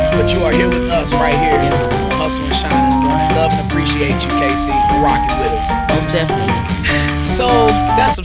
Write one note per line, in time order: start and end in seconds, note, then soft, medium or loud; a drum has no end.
0.00 0.29 D#5 medium
0.11 1.05 G1 loud
0.11 0.45 F3 medium
0.11 0.45 F4 medium
0.11 0.45 F5 medium
0.11 high conga medium
0.11 high timbale medium
0.11 short guiro medium
0.11 claves medium
0.11 maracas soft
0.32 high conga medium
0.32 short guiro medium
0.32 maracas medium
0.52 0.84 B2 medium
0.52 0.85 B3 medium
0.52 0.85 B4 medium
0.52 high conga medium
0.52 high timbale medium
0.52 long guiro medium
0.52 maracas medium
0.72 high timbale medium
0.72 claves medium
0.72 maracas soft
0.91 1.08 D3 medium
0.91 1.08 D4 medium
0.91 1.08 D5 medium
0.91 high conga medium
0.91 short guiro medium
0.91 maracas soft
1.11 1.67 D2 medium
1.11 1.44 B3 medium
1.11 1.44 B4 medium
1.11 1.31 F5 medium
1.11 1.45 B5 medium
1.11 low conga medium
1.11 high timbale medium
1.11 short guiro medium
1.11 maracas medium
1.31 1.51 G5 loud
1.31 low conga medium
1.31 high timbale medium
1.31 long guiro medium
1.31 claves medium
1.31 maracas medium
1.51 1.68 F3 medium
1.51 1.68 F4 medium
1.51 1.88 F5 medium
1.51 1.68 F5 medium
1.51 low conga medium
1.51 maracas soft
1.71 2.64 C2 medium
1.71 1.88 B2 medium
1.71 1.88 B3 medium
1.71 1.88 B4 medium
1.71 low conga loud
1.71 high timbale medium
1.71 low timbale medium
1.71 short guiro medium
1.71 maracas soft
1.91 2.08 G3 medium
1.91 2.08 G4 medium
1.91 2.08 G5 medium
1.91 low conga medium
1.91 high timbale medium
1.91 short guiro medium
1.91 maracas medium
2.11 2.44 C4 medium
2.11 2.44 C5 medium
2.11 2.44 C6 medium
2.11 high conga soft
2.11 high timbale medium
2.11 long guiro medium
2.11 claves medium
2.11 maracas medium
2.31 high conga soft
2.31 maracas soft
2.50 2.67 G3 medium
2.50 2.67 G4 medium
2.50 2.68 G5 medium
2.50 high conga medium
2.50 high timbale medium
2.50 short guiro medium
2.50 maracas soft
2.70 3.26 G2 medium
2.70 3.04 C3 medium
2.70 3.04 C4 medium
2.70 3.04 C5 medium
2.70 2.90 G#5 medium
2.70 high conga loud
2.70 low conga medium
2.70 high timbale medium
2.70 short guiro medium
2.70 claves medium
2.70 maracas medium
2.90 3.10 A#5 loud
2.90 high conga soft
2.90 long guiro medium
2.90 maracas medium
3.10 3.27 D#3 medium
3.10 3.27 D#4 medium
3.10 3.27 D#5 medium
3.10 3.48 G5 medium
3.10 high conga soft
3.10 high timbale medium
3.10 maracas soft
3.29 4.23 A#1 loud
3.29 3.63 G3 medium
3.29 3.63 G4 medium
3.29 3.63 G5 medium
3.29 high conga medium
3.29 high timbale medium
3.29 low timbale medium
3.29 short guiro medium
3.29 claves medium
3.29 maracas soft
3.50 high conga medium
3.50 short guiro medium
3.50 maracas medium
3.70 4.03 D3 medium
3.70 4.03 D4 medium
3.70 4.03 D5 medium
3.70 high timbale medium
3.70 long guiro medium
3.70 maracas medium
3.89 high conga soft
3.89 high timbale medium
3.89 claves medium
3.89 maracas soft
4.09 4.26 F3 medium
4.09 4.26 F4 medium
4.09 4.27 F5 medium
4.09 high conga loud
4.09 short guiro medium
4.09 maracas soft
4.29 4.85 D2 medium
4.29 4.62 D4 medium
4.29 4.63 D5 medium
4.29 4.67 F5 medium
4.29 4.63 D6 medium
4.29 high timbale medium
4.29 short guiro medium
4.29 maracas medium
4.49 high conga soft
4.49 high timbale medium
4.49 long guiro medium
4.49 claves medium
4.49 maracas medium
4.69 4.86 G#3 medium
4.69 4.86 G#4 medium
4.69 5.25 G#5 loud
4.69 4.86 G#5 medium
4.69 high conga soft
4.69 maracas soft
4.89 5.83 D#2 loud
4.89 5.06 D3 medium
4.89 5.06 D4 medium
4.89 5.06 D5 medium
4.89 high conga medium
4.89 high timbale medium
4.89 low timbale medium
4.89 short guiro medium
4.89 maracas soft
5.09 5.26 A#3 medium
5.09 5.26 A#4 medium
5.09 5.26 A#5 medium
5.09 high timbale medium
5.09 short guiro medium
5.09 maracas medium
5.29 5.62 D#4 medium
5.29 5.62 D#5 medium
5.29 5.85 G5 medium
5.29 5.62 D#6 medium
5.29 high conga soft
5.29 high timbale medium
5.29 long guiro medium
5.29 claves medium
5.29 maracas medium
5.49 high conga soft
5.49 maracas soft
5.69 5.86 A#3 medium
5.69 5.86 A#4 medium
5.69 5.86 A#5 medium
5.69 high conga medium
5.69 high timbale medium
5.69 short guiro medium
5.69 maracas soft
5.88 6.45 A#1 medium
5.88 6.22 D#3 medium
5.88 6.22 D#4 medium
5.88 6.22 D#5 medium
5.88 high conga medium
5.88 low conga medium
5.88 high timbale medium
5.88 short guiro medium
5.88 claves medium
5.88 maracas medium
6.09 high conga soft
6.09 long guiro medium
6.09 maracas medium
6.29 6.46 G3 medium
6.29 6.46 G4 medium
6.29 6.46 G5 medium
6.29 high conga soft
6.29 high timbale medium
6.29 maracas soft
6.48 7.42 D2 loud
6.48 6.82 A#3 medium
6.48 6.82 A#4 medium
6.48 6.82 A#5 medium
6.48 high conga medium
6.48 high timbale medium
6.48 low timbale medium
6.48 short guiro medium
6.48 claves medium
6.48 maracas soft
6.68 high conga medium
6.68 short guiro medium
6.68 maracas medium
6.88 7.21 D3 medium
6.88 7.22 D4 medium
6.88 7.22 D5 medium
6.88 high conga soft
6.88 high timbale medium
6.88 long guiro medium
6.88 maracas medium
7.08 high conga soft
7.08 high timbale medium
7.08 claves medium
7.08 maracas soft
7.28 7.45 F#3 medium
7.28 7.45 F#4 medium
7.28 7.46 F#5 medium
7.28 high conga medium
7.28 short guiro medium
7.28 maracas soft
7.48 8.04 A1 medium
7.48 7.81 D4 medium
7.48 7.81 D5 medium
7.48 7.86 F#5 loud
7.48 7.82 D6 medium
7.48 high conga soft
7.48 high timbale medium
7.48 short guiro medium
7.48 maracas medium
7.68 high conga soft
7.68 high timbale medium
7.68 long guiro medium
7.68 claves medium
7.68 maracas medium
7.88 8.05 A3 medium
7.88 8.05 A4 medium
7.88 8.15 A5 medium
7.88 8.05 A5 medium
7.88 high conga soft
7.88 maracas soft
8.08 8.15 G1 loud
8.08 8.15 D3 medium
8.08 8.15 D4 medium
8.08 8.15 D5 medium
8.08 high conga medium
8.08 high timbale medium
8.08 low timbale medium
8.08 short guiro medium
8.08 maracas soft